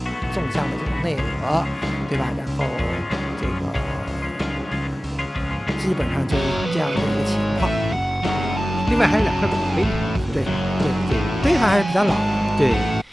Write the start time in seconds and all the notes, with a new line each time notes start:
Already playing: B1
0.06 A3 B3 F#4
0.22 B1 E3 A3 B3 F#4, kick, open hi-hat
0.39 A3 B3 F#4
0.54 B1 B2 E3 A3 B3 F#4, snare, open hi-hat
0.86 B1 E3 A3 B3 F#4, kick, open hi-hat
1.03 muted clean electric guitar stroke
1.18 C#2 C#3 F3 G#3 C#4 F4, kick, open hi-hat
1.50 C#2, open hi-hat
1.65 G#3 C#4 F4
1.82 C#2 C#3 F3 G#3 C#4 F4, snare, open hi-hat
2.13 C#2 F3 G#3 C#4 F4, open hi-hat
2.30 muted clean electric guitar stroke
2.47 C#2, open hi-hat
2.61 G#3 C#4 F4
2.78 F2 F3 G#3 C#4 F4, kick, open hi-hat
2.93 G#3 C#4 F4
3.10 C#2 C#3 F3 G#3 C#4 F4, snare, open hi-hat
3.43 F#2 F3 G#3 C#4 F4, kick, open hi-hat
3.59 muted clean electric guitar stroke
3.74 C#2 C#3 F3 G#3 C#4 F4, kick, open hi-hat
4.07 C#2, open hi-hat
4.22 G#3 C#4 F4
4.39 C#2 C#3 F3 G#3 C#4 F4, snare, open hi-hat
4.71 C#2 F3 G#3 C#4 F4, open hi-hat
4.88 muted clean electric guitar stroke
5.03 C#2, open hi-hat
5.19 G#3 C#4 F4
5.34 C#2 F3 G#3 C#4 F4, kick, open hi-hat
5.51 G#3 C#4 F4
5.66 C#2 C#3 F3 G#3 C#4 F4, snare, open hi-hat
5.85 snare
6.00 F2 F3 G#3 C#4 F4, kick, open hi-hat
6.16 muted clean electric guitar stroke
6.32 F#1 F#2 F#3 F#4 C#5 F#5, kick, crash
6.36 C#5
6.62 B4, muted distorted electric guitar stroke, muted overdriven electric guitar stroke, muted fingered electric bass stroke
6.95 G#1 G#2 G#3 C#5, snare, open hi-hat
7.58 A1 A2 A3 E5, kick, open hi-hat
7.92 F#1 F#2 F#5
8.24 F#1 F#2 F#3 F#5, snare, open hi-hat
8.57 A5
8.86 D2 D3 D4, kick, open hi-hat
9.19 F#1 F#2 F#3, kick
9.51 snare, open hi-hat
9.82 A1 A2 A3, kick
10.15 F#1 F#2, kick, open hi-hat
10.46 F#1 F#2 F#3
10.79 snare, open hi-hat
11.10 A1 A2 A3, kick
11.42 F#1 F#2 F#3, kick, crash
11.49 F#5
11.75 G#5, muted distorted electric guitar stroke, muted overdriven electric guitar stroke, muted fingered electric bass stroke
12.05 G#1 G#2 G#3, snare, open hi-hat
12.11 A5
12.70 A1 A2 A3 F#5, kick, open hi-hat